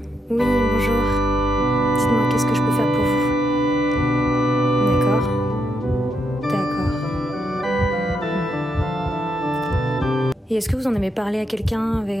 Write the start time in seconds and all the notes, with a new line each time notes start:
0.40 G1 G2 D4 B4
1.60 B2
2.78 D3
3.98 B2
5.22 G2
5.52 A2
5.82 B2
6.13 C3
6.43 D3 D5
7.03 E3
7.33 F#3
7.63 G3 B4
7.93 F3
8.22 E3 A4
8.53 D3
8.82 F3
9.12 E3
9.42 D3
9.72 B2
10.02 C3 G4